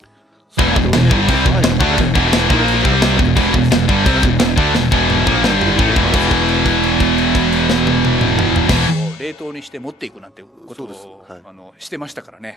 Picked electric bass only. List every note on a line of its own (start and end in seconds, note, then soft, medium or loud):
0.59 0.75 E1 medium
0.76 0.92 E1 medium
0.94 1.10 E1 medium
1.11 1.27 G1 medium
1.29 1.45 C2 medium
1.46 1.62 E1 medium
1.63 1.79 E1 medium
1.80 1.97 D2 medium
1.98 2.14 E1 medium
2.16 2.48 E1 loud
2.51 2.82 A#1 loud
2.85 3.17 C2 loud
3.19 3.35 E1 medium
3.37 3.53 E1 medium
3.54 3.70 E1 medium
3.71 3.87 E1 medium
3.89 4.05 G1 medium
4.06 4.22 C2 loud
4.23 4.39 E1 medium
4.40 4.56 E1 medium
4.57 4.73 D2 loud
4.75 4.91 E1 medium
4.92 5.24 E1 loud
5.27 5.43 A#1 loud
5.44 5.76 G1 loud
5.79 5.95 A1 medium
5.96 6.12 E1 medium
6.14 8.61 E1 medium
8.69 8.84 E1 medium